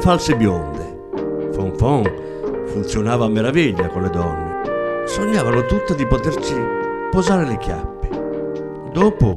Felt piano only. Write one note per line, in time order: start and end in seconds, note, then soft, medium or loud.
0.00 1.11 G3 medium
0.00 1.13 D4 medium
0.00 1.14 F4 medium
0.00 1.16 A#4 medium
1.13 2.45 G3 medium
1.13 2.46 D4 medium
1.13 2.47 D#4 medium
1.18 2.48 A#4 medium
2.43 4.58 G#3 loud
2.43 4.60 C4 medium
2.50 4.62 G4 medium
2.50 4.64 A#4 loud
4.61 6.33 G#3 medium
4.61 6.35 D4 medium
4.68 6.36 F4 medium
4.68 6.38 A#4 medium
6.33 8.06 G3 medium
6.33 8.08 D4 medium
6.40 8.09 F4 medium
6.40 8.11 A#4 medium
8.11 9.33 G3 medium
8.11 9.33 D4 medium
8.11 9.33 D#4 medium
8.16 9.33 A#4 medium